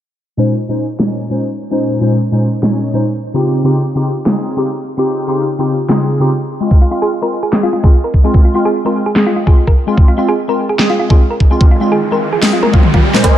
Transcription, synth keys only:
0.37 A#2 G#3 C#4 D#4 C5
0.68 A#2 G#3 C#4 D#4 C5
0.99 A#2 G#3 C#4 D#4 C#5
1.30 A#2 G#3 C#4 D#4 C5
1.70 A#2 G#3 C#4 D#4 C5
2.01 A#2 G#3 C#4 D#4 C5
2.32 A#2 G#3 C#4 D#4 C5
2.62 A#2 G#3 C#4 D#4 C#5
2.93 A#2 G#3 C#4 D#4 C5
3.34 C#3 C4 D#4 F4 G4
3.64 C#3 C4 D#4 F4 G4
3.95 C#3 C4 D#4 F4 G4
4.25 C#3 C4 D#4 F4 G#4
4.56 C#3 C4 D#4 F4 G4
4.97 C#3 C4 D#4 F4 G4
5.27 C#3 C4 D#4 F4 G4
5.58 C#3 C4 D#4 F4 G4
5.88 C#3 C4 D#4 F4 G#4
6.19 C#3 C4 D#4 F4 G4
6.60 G#3 C4 F4
6.90 G#3 C4 F4
7.22 G#3 C4 F4
7.52 G#3 C4 G#4
7.83 G#3 C4 F4
8.24 G#3 C4 F4
8.54 G#3 C4 F4
8.85 G#3 C4 F4
9.15 G#3 C4 G#4
9.46 G#3 C4 F4
9.87 G#3 C4 F4
10.17 G#3 C4 F4
10.48 G#3 C4 F4
10.78 G#3 C4 G#4
11.09 G#3 C4 F4
11.50 G#3 C4 F4
11.80 G#3 C4 F4
12.11 G#3 C4 F4
12.41 G#3 C4 G#4
12.72 G#3 C4 F4
13.13 A#2 G#3 C#4 D#4 C5

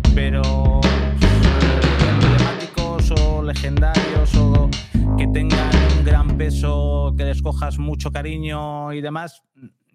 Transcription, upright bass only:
0.05 C#2
1.22 G#1
1.43 C#2
2.00 G#1
2.22 B1
2.78 C#2
4.34 G#1
4.55 C#2
4.94 G#1
5.73 C#2
6.29 C#2

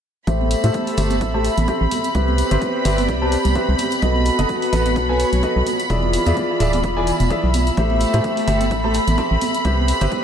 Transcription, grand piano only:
0.27 A3 G4 A4 C5 E5
0.64 A3 G4 A4 C5 E5
0.98 A3 G4 A4 C5 E5
1.34 A3 G4 A4 C5 A5
1.68 C4 G4 A4 C5 E5
2.15 C4 G4 B4 C5 E5
2.51 C4 G4 B4 C5 E5
2.85 C4 G4 B4 C5 E5
3.22 C4 G4 B4 C5 A5
3.55 C4 G4 B4 C5 E5
4.02 B3 F#4 A4 B4 D#5
4.39 B3 F#4 A4 B4 D#5
4.72 B3 F#4 A4 B4 D#5
5.09 B3 F#4 A4 B4 G#5
5.43 F#4 A4 B4 D#5
5.90 E3 F4 G#4 D5 E5
6.26 E3 F4 G#4 D5 E5
6.60 E3 F4 G#4 D5 E5
6.97 E3 F4 G#4 D5 G#5
7.30 E3 F4 G#4 D5 E5
7.77 A3 G4 A4 C5 E5
8.14 A3 G4 A4 C5 E5
8.48 A3 G4 A4 C5 E5
8.84 A3 G4 A4 C5 A5
9.18 C4 G4 A4 C5 E5
9.65 C4 G4 B4 C5 E5
10.01 C4 G4 B4 C5 E5

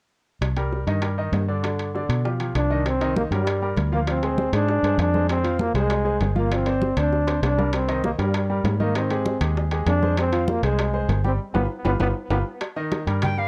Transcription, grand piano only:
0.57 G3 G4 A#4
0.87 D#3 D#4 D#5
1.02 G3 G4 A#4
1.18 D#3 D#4 D#5
1.48 D3 D4 D5
1.63 D3 D4 D5
1.94 D3 D4 D5
2.25 F3 F4 G4
2.40 F3 F4 G4
2.70 D#3 D#4 D#5
3.01 D#3 D#4 D#5
3.31 G3 G4 A#4
3.62 G3 G4 A#4
3.92 F3 F4 F5
4.07 F3 F4 F5
4.23 G#3 G#4 C5
4.54 G#3 G#4 C5
4.84 G#3 G#4 C5
5.14 G#3 G#4 C5
5.44 F3 F4 F5
5.75 G#3 G#4 C5
6.05 G#3 G#4 C5
6.35 F3 F4 F5
6.51 F3 F4 F5
6.67 C4 C5 D5
6.97 C4 C5 D5
7.27 C4 C5 D5
7.58 G3 G4 A#4
7.88 D#3 D#4 D#5
8.18 G3 G4 A#4
8.50 G3 G4 A#4
8.80 D#3 D#4 D#5
8.95 D#3 D#4 D#5
9.11 G#3 G4 G#4
9.41 G#3 G4 G#4
9.72 G#3 G4 G#4
10.02 G#3 G#4 C5
10.32 F3 F4 F5
10.63 G#3 G#4 C5
10.93 G#3 G#4 C5
11.24 G3 G4 G5
11.54 F4 G4 B4
11.84 F4 G4 B4
12.00 F4 G4 B4
12.30 F4 G4 B4
12.76 D#3 D#4 D#5
13.07 G3 G4 A#4
13.38 G3 G4 A#4

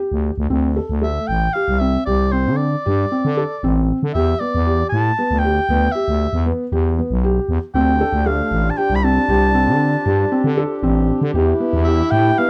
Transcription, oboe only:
1.03 E5
1.27 G5
1.53 F5
1.79 E5
2.05 D5
2.32 C5
2.57 D5
4.14 E5
4.39 D5
4.89 A5
5.39 G5
5.92 E5
7.75 G5
8.26 F5
8.70 A5
8.77 G5
8.95 B5
9.04 A5
11.84 E5
12.11 G5
12.38 F5

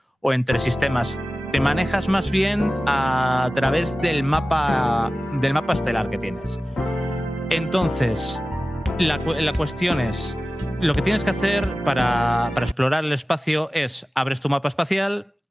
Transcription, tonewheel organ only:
0.50 G3 A3 E5
0.87 C4 G4
1.56 G3 A3 C4 A4 E5
2.26 G4
2.59 F#3 A#3 C4 F4
4.67 G3 A#3 F4
4.95 G#4
5.04 A4
5.38 A#3 G4
6.44 A4
6.76 F3 A3 C4 F4 C5
7.81 A#3 D4 E4
8.86 G3 A3 E5
9.20 C4 G4 E5
9.90 C4 G4 A4
10.59 G3 A3 E4
10.93 F3 A#3 D4 F4 G4 C5
11.98 F4 A#4 D5

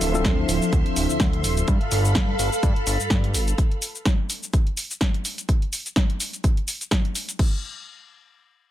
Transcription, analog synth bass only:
0.01 D1
0.25 D2
0.49 D1
0.73 D2
0.86 D1
0.96 D1
1.10 D2
1.20 D2
1.44 D1
1.68 G2
1.81 G1
1.92 G1
2.15 G2
2.39 G1
2.63 G2
2.76 G1
2.87 G1
3.00 G2
3.11 G2
3.34 G1

